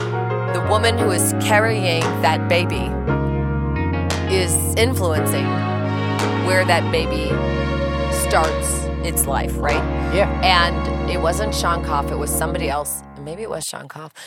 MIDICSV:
0, 0, Header, 1, 7, 480
1, 0, Start_track
1, 0, Key_signature, -5, "major"
1, 0, Tempo, 694444
1, 689, Time_signature, 6, 3, 24, 8
1, 4049, Tempo, 720288
1, 5009, Tempo, 777202
1, 5969, Tempo, 864553
1, 8621, End_track
2, 0, Start_track
2, 0, Title_t, "String section"
2, 0, Program_c, 0, 48
2, 3571, Note_on_c, 0, 61, 60
2, 3575, Note_on_c, 0, 63, 53
2, 3585, Note_on_c, 0, 66, 82
2, 4031, Note_off_c, 0, 66, 0
2, 4059, Note_off_c, 0, 61, 0
2, 4066, Note_on_c, 0, 66, 68
2, 4067, Note_on_c, 0, 61, 69
2, 4067, Note_on_c, 0, 70, 81
2, 4261, Note_off_c, 0, 63, 0
2, 4745, Note_off_c, 0, 66, 0
2, 4746, Note_off_c, 0, 61, 0
2, 4773, Note_off_c, 0, 70, 0
2, 4779, Note_on_c, 0, 72, 86
2, 5016, Note_off_c, 0, 72, 0
2, 5023, Note_on_c, 0, 65, 72
2, 5023, Note_on_c, 0, 73, 101
2, 5024, Note_on_c, 0, 70, 72
2, 6184, Note_off_c, 0, 65, 0
2, 6185, Note_off_c, 0, 70, 0
2, 6206, Note_off_c, 0, 73, 0
2, 6452, Note_on_c, 0, 73, 72
2, 8117, Note_off_c, 0, 73, 0
2, 8621, End_track
3, 0, Start_track
3, 0, Title_t, "Grand piano"
3, 0, Program_c, 1, 0
3, 0, Control_c, 1, 64, 127
3, 0, Note_on_c, 1, 58, 64
3, 0, Note_on_c, 1, 65, 48
3, 0, Note_on_c, 1, 66, 65
3, 0, Note_on_c, 1, 68, 50
3, 82, Note_off_c, 1, 68, 0
3, 84, Note_off_c, 1, 65, 0
3, 89, Note_on_c, 1, 70, 58
3, 91, Note_off_c, 1, 66, 0
3, 91, Note_on_c, 1, 66, 49
3, 203, Note_off_c, 1, 70, 0
3, 204, Note_off_c, 1, 66, 0
3, 206, Note_on_c, 1, 72, 62
3, 213, Note_on_c, 1, 68, 52
3, 322, Note_off_c, 1, 72, 0
3, 325, Note_off_c, 1, 68, 0
3, 330, Note_on_c, 1, 73, 69
3, 336, Note_on_c, 1, 70, 58
3, 444, Note_off_c, 1, 73, 0
3, 446, Note_off_c, 1, 70, 0
3, 451, Note_on_c, 1, 75, 56
3, 456, Note_on_c, 1, 72, 50
3, 564, Note_off_c, 1, 75, 0
3, 567, Note_off_c, 1, 72, 0
3, 572, Note_on_c, 1, 77, 53
3, 576, Note_on_c, 1, 73, 46
3, 657, Note_off_c, 1, 58, 0
3, 684, Note_on_c, 1, 61, 68
3, 686, Note_on_c, 1, 63, 65
3, 689, Note_on_c, 1, 44, 62
3, 689, Note_on_c, 1, 66, 63
3, 693, Note_on_c, 1, 68, 75
3, 698, Control_c, 1, 64, 0
3, 798, Note_off_c, 1, 77, 0
3, 800, Note_off_c, 1, 73, 0
3, 807, Control_c, 1, 64, 127
3, 1381, Note_off_c, 1, 44, 0
3, 1390, Note_off_c, 1, 61, 0
3, 1396, Note_off_c, 1, 66, 0
3, 1397, Note_off_c, 1, 68, 0
3, 1400, Note_on_c, 1, 61, 71
3, 1405, Note_on_c, 1, 44, 67
3, 1407, Note_off_c, 1, 63, 0
3, 1407, Note_on_c, 1, 66, 65
3, 1407, Note_on_c, 1, 68, 66
3, 1411, Note_on_c, 1, 70, 78
3, 1418, Control_c, 1, 64, 0
3, 1545, Control_c, 1, 64, 127
3, 2098, Note_off_c, 1, 44, 0
3, 2124, Note_off_c, 1, 61, 0
3, 2124, Note_on_c, 1, 58, 72
3, 2127, Note_off_c, 1, 66, 0
3, 2127, Note_off_c, 1, 68, 0
3, 2129, Note_off_c, 1, 70, 0
3, 2130, Note_on_c, 1, 49, 68
3, 2130, Note_on_c, 1, 63, 65
3, 2134, Note_on_c, 1, 65, 60
3, 2137, Control_c, 1, 64, 0
3, 2140, Note_on_c, 1, 70, 76
3, 2245, Control_c, 1, 64, 127
3, 2820, Note_off_c, 1, 49, 0
3, 3536, Note_off_c, 1, 58, 0
3, 3539, Note_off_c, 1, 63, 0
3, 3541, Note_off_c, 1, 65, 0
3, 3544, Note_off_c, 1, 70, 0
3, 3566, Note_on_c, 1, 61, 54
3, 3568, Note_on_c, 1, 63, 49
3, 3570, Note_on_c, 1, 44, 54
3, 3570, Note_on_c, 1, 66, 51
3, 3575, Control_c, 1, 64, 0
3, 3575, Note_on_c, 1, 68, 62
3, 3687, Control_c, 1, 64, 127
3, 4259, Note_off_c, 1, 44, 0
3, 4280, Note_off_c, 1, 66, 0
3, 4281, Note_off_c, 1, 68, 0
3, 4283, Note_off_c, 1, 61, 0
3, 4285, Note_off_c, 1, 63, 0
3, 4286, Note_on_c, 1, 58, 59
3, 4286, Note_on_c, 1, 60, 40
3, 4288, Note_on_c, 1, 44, 58
3, 4290, Note_on_c, 1, 66, 56
3, 4291, Note_on_c, 1, 68, 61
3, 4293, Control_c, 1, 64, 0
3, 4329, Note_off_c, 1, 60, 0
3, 4329, Note_on_c, 1, 61, 55
3, 4420, Control_c, 1, 64, 127
3, 4984, Note_off_c, 1, 44, 0
3, 4997, Note_off_c, 1, 58, 0
3, 5002, Note_off_c, 1, 61, 0
3, 5007, Note_on_c, 1, 58, 60
3, 5012, Note_off_c, 1, 66, 0
3, 5012, Note_off_c, 1, 68, 0
3, 5012, Note_on_c, 1, 61, 52
3, 5016, Control_c, 1, 64, 0
3, 5016, Note_on_c, 1, 49, 57
3, 5017, Note_on_c, 1, 63, 55
3, 5023, Note_on_c, 1, 65, 61
3, 5133, Control_c, 1, 64, 127
3, 5699, Note_off_c, 1, 49, 0
3, 6415, Note_off_c, 1, 58, 0
3, 6417, Note_off_c, 1, 61, 0
3, 6419, Note_off_c, 1, 63, 0
3, 6422, Note_off_c, 1, 65, 0
3, 6429, Note_on_c, 1, 58, 64
3, 6438, Note_on_c, 1, 61, 59
3, 6442, Note_on_c, 1, 37, 68
3, 6444, Control_c, 1, 64, 0
3, 6446, Note_on_c, 1, 63, 58
3, 6457, Note_on_c, 1, 65, 72
3, 6530, Control_c, 1, 64, 127
3, 8094, Note_off_c, 1, 58, 0
3, 8103, Note_off_c, 1, 61, 0
3, 8107, Note_off_c, 1, 37, 0
3, 8111, Note_off_c, 1, 63, 0
3, 8122, Note_off_c, 1, 65, 0
3, 8621, End_track
4, 0, Start_track
4, 0, Title_t, "Clean electric guitar"
4, 0, Program_c, 2, 27
4, 2599, Note_on_c, 2, 63, 66
4, 2715, Note_off_c, 2, 63, 0
4, 2718, Note_on_c, 2, 61, 76
4, 2726, Note_on_c, 2, 53, 59
4, 2835, Note_on_c, 2, 56, 57
4, 2836, Note_off_c, 2, 61, 0
4, 2837, Note_on_c, 2, 65, 60
4, 2840, Note_off_c, 2, 53, 0
4, 2951, Note_off_c, 2, 65, 0
4, 2954, Note_on_c, 2, 68, 65
4, 2955, Note_off_c, 2, 56, 0
4, 2959, Note_on_c, 2, 60, 54
4, 3531, Note_off_c, 2, 68, 0
4, 3534, Note_off_c, 2, 60, 0
4, 8621, End_track
5, 0, Start_track
5, 0, Title_t, "Tonewheel organ"
5, 0, Program_c, 3, 16
5, 0, Note_on_c, 3, 54, 62
5, 0, Note_on_c, 3, 68, 67
5, 0, Note_on_c, 3, 70, 45
5, 0, Note_on_c, 3, 77, 54
5, 672, Note_off_c, 3, 70, 0
5, 672, Note_off_c, 3, 77, 0
5, 690, Note_on_c, 3, 61, 59
5, 695, Note_on_c, 3, 63, 54
5, 1404, Note_off_c, 3, 63, 0
5, 1408, Note_on_c, 3, 58, 54
5, 2096, Note_off_c, 3, 54, 0
5, 2097, Note_off_c, 3, 68, 0
5, 2114, Note_off_c, 3, 61, 0
5, 2123, Note_on_c, 3, 51, 57
5, 2127, Note_on_c, 3, 65, 67
5, 2128, Note_on_c, 3, 49, 56
5, 3544, Note_off_c, 3, 58, 0
5, 3549, Note_off_c, 3, 51, 0
5, 3551, Note_off_c, 3, 49, 0
5, 3551, Note_off_c, 3, 65, 0
5, 3568, Note_on_c, 3, 61, 55
5, 3570, Note_on_c, 3, 66, 64
5, 3572, Note_on_c, 3, 51, 58
5, 3574, Note_on_c, 3, 56, 53
5, 4279, Note_off_c, 3, 66, 0
5, 4280, Note_off_c, 3, 51, 0
5, 4280, Note_off_c, 3, 56, 0
5, 4293, Note_on_c, 3, 54, 55
5, 4297, Note_on_c, 3, 58, 44
5, 4298, Note_on_c, 3, 68, 60
5, 5006, Note_off_c, 3, 54, 0
5, 5006, Note_off_c, 3, 58, 0
5, 5009, Note_off_c, 3, 68, 0
5, 5010, Note_on_c, 3, 65, 62
5, 5012, Note_on_c, 3, 51, 60
5, 5014, Note_on_c, 3, 58, 58
5, 6416, Note_off_c, 3, 61, 0
5, 6425, Note_off_c, 3, 65, 0
5, 6426, Note_off_c, 3, 51, 0
5, 6427, Note_off_c, 3, 58, 0
5, 6440, Note_on_c, 3, 65, 64
5, 6441, Note_on_c, 3, 61, 50
5, 6443, Note_on_c, 3, 51, 58
5, 6444, Note_on_c, 3, 58, 50
5, 8105, Note_off_c, 3, 65, 0
5, 8106, Note_off_c, 3, 61, 0
5, 8108, Note_off_c, 3, 51, 0
5, 8109, Note_off_c, 3, 58, 0
5, 8621, End_track
6, 0, Start_track
6, 0, Title_t, "Tine electric piano"
6, 0, Program_c, 4, 4
6, 0, Note_on_c, 4, 46, 83
6, 422, Note_off_c, 4, 46, 0
6, 443, Note_on_c, 4, 42, 84
6, 666, Note_off_c, 4, 42, 0
6, 688, Note_on_c, 4, 44, 96
6, 1140, Note_off_c, 4, 44, 0
6, 1168, Note_on_c, 4, 46, 78
6, 1389, Note_off_c, 4, 46, 0
6, 1405, Note_on_c, 4, 44, 93
6, 1859, Note_off_c, 4, 44, 0
6, 1887, Note_on_c, 4, 36, 81
6, 2108, Note_off_c, 4, 36, 0
6, 2124, Note_on_c, 4, 37, 101
6, 2578, Note_off_c, 4, 37, 0
6, 2601, Note_on_c, 4, 41, 84
6, 3295, Note_off_c, 4, 41, 0
6, 3322, Note_on_c, 4, 42, 76
6, 3544, Note_off_c, 4, 42, 0
6, 3562, Note_on_c, 4, 44, 87
6, 4255, Note_off_c, 4, 44, 0
6, 4282, Note_on_c, 4, 44, 87
6, 4736, Note_off_c, 4, 44, 0
6, 4761, Note_on_c, 4, 36, 82
6, 4988, Note_off_c, 4, 36, 0
6, 5010, Note_on_c, 4, 37, 93
6, 6179, Note_off_c, 4, 37, 0
6, 6199, Note_on_c, 4, 36, 74
6, 6418, Note_off_c, 4, 36, 0
6, 6435, Note_on_c, 4, 37, 80
6, 8100, Note_off_c, 4, 37, 0
6, 8621, End_track
7, 0, Start_track
7, 0, Title_t, "Drums"
7, 1400, Note_on_c, 9, 39, 94
7, 1469, Note_off_c, 9, 39, 0
7, 2843, Note_on_c, 9, 39, 89
7, 2913, Note_off_c, 9, 39, 0
7, 4278, Note_on_c, 9, 39, 88
7, 4345, Note_off_c, 9, 39, 0
7, 5720, Note_on_c, 9, 39, 84
7, 5781, Note_off_c, 9, 39, 0
7, 6441, Note_on_c, 9, 39, 68
7, 6496, Note_off_c, 9, 39, 0
7, 8621, End_track
0, 0, End_of_file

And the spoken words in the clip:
the woman who is carrying that baby is influencing where that baby starts its life, right? Uh-huh. Yeah. and it wasn't Shonkoff, it was somebody else. Maybe it was Shonkoff.